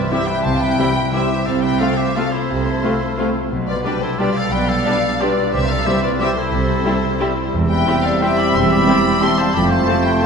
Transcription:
Already playing: C3 G3 E4 F4 B4 C5 D5
0.10 C3 E3 G3 C4 E4 G4 C5 E5
0.28 E4 B4 E5 G5
0.44 C2 C3 C5 F5 A5
0.61 G3 B4 E5 G5
0.78 C3 E3 G3 C4 E4 G4 E5
0.97 C5
1.14 C3 E3 G3 C4 E4 G4 C5 E5
1.32 E4
1.46 C2 C3 A4 C5 F5
1.63 A3 B4 E5 G5
1.80 C3 A3 C4 F4 A4 C5 F5
1.98 G4 C5 E5
2.16 C3 A3 C4 F4 A4 C5 F5
2.33 E4 F4 A4 C5
2.50 C2 C3
2.66 A3
2.82 C3 A3 C4 F4 F5
3.01 C5
3.18 C3 A3 C4 F4 A4 F5
3.35 F4
3.51 B1 B2
3.68 G3 F4 B4 D5
3.85 B2 G3 D4 G4 B4 D5
4.02 E4 A4 C5 D5
4.19 B2 G3 D4 F4 G4 B4 D5
4.37 D4 A4 D5 F5
4.52 B1 B2 B4 D5 G5
4.68 G3 A4 D5 F5
4.85 B2 G3 D4 G4 D5
5.03 D5
5.20 B2 G3 D4 F4 G4 B4 D5
5.37 D4
5.53 C2 C3 G4 C5 E5
5.68 G3 A4 D5 F5
5.85 C3 G3 C4 E4 G4 C5 E5
6.03 F4 B4 C5 D5
6.20 C3 G3 C4 E4 G4 C5 E5
6.37 E4 A4 C5
6.53 C2 C3
6.69 G3
6.85 C3 G3 C4 E4 G4 E5
7.04 C5
7.19 C3 G3 C4 E4 G4 E5
7.37 E4
7.53 E1 E2 C3 G3 C4 G4 E5
7.70 G3 B4 E5 G5
7.86 G3 C4 E4 G4
8.04 A4 C5 D5 F5
8.22 G3 C4 E4 G4 C5 E5 G5
8.38 E4 D5 G5 B5
8.55 E1 E2 E5 G5 C6
8.70 G3 D5 G5 B5
8.87 G3 C4 E4 G4
9.05 C5
9.22 G3 C4 E4 G4 E5 A5 C6
9.39 E4 C5 F5 A5
9.54 F1 F2 C3 A3 C4 F4 C5 D5 G5 B5
9.70 A3 C5 F5 A5
9.87 F3 C4 A4
10.05 B4 C5 E5 G5
10.22 C4 A4 F5 A5

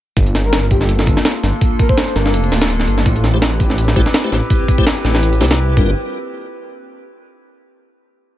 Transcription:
0.17 G1, kick, closed hi-hat
0.27 closed hi-hat
0.35 snare, closed hi-hat
0.45 A#3 D4 F4 A4 A#4
0.53 snare, closed hi-hat
0.71 G1 G4, kick, closed hi-hat
0.81 G4, snare
0.89 closed hi-hat
0.99 snare
1.07 G1, kick, closed hi-hat
1.17 snare
1.25 snare, closed hi-hat
1.43 G1, snare, closed hi-hat
1.61 kick, closed hi-hat
1.79 A#4, kick, closed hi-hat
1.89 A#3 D4 F4 A4 C5, kick
1.98 snare, closed hi-hat
2.08 closed hi-hat
2.15 G1 A#4, snare, closed hi-hat
2.25 A#4, snare
2.33 F1, closed hi-hat
2.44 closed hi-hat
2.52 D1, snare, open hi-hat
2.62 snare
2.70 closed hi-hat
2.80 snare
2.88 G1, closed hi-hat
2.98 snare
3.06 A1, kick, closed hi-hat
3.16 closed hi-hat
3.24 snare, closed hi-hat
3.34 A3 C4 E4 G4 B4 C5
3.42 snare, closed hi-hat
3.60 A1, kick, closed hi-hat
3.70 snare
3.78 closed hi-hat
3.88 snare
3.96 A1 A3 E4 G4 C5, kick, closed hi-hat
4.06 snare
4.14 snare, closed hi-hat
4.24 A3 E4 G4 C5
4.32 A1 A3 E4 G4 C5, snare, closed hi-hat
4.50 kick, closed hi-hat
4.68 kick, closed hi-hat
4.78 A3 E4 G4 C5, kick
4.87 snare, closed hi-hat
4.96 closed hi-hat
5.04 A1, snare, closed hi-hat
5.15 snare
5.23 closed hi-hat
5.33 closed hi-hat
5.41 C2 A3 E4 G4 C5, snare, open hi-hat
5.50 A3 E4 G4 C5, snare
5.77 G1 G3 D4 F4 A#4, kick

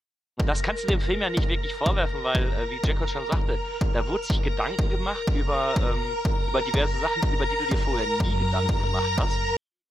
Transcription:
0.40 A#4 A#5, kick
0.88 kick
1.37 kick
1.86 kick
2.35 kick
2.84 kick
3.32 kick
3.81 kick
4.30 kick
4.79 kick
5.27 kick
5.76 kick
6.25 kick
6.74 kick
7.23 kick
7.71 kick
8.20 F#2, kick
8.69 kick
9.18 kick

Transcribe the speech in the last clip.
und das kannst du dem Film ja nicht wirklich vorwerfen, weil, äh, wie Jackal schon sagte, da wurde sich Gedanken gemacht über, ähm, über diverse Sachen, über die du dir vorher nie Gedanken gemacht hast.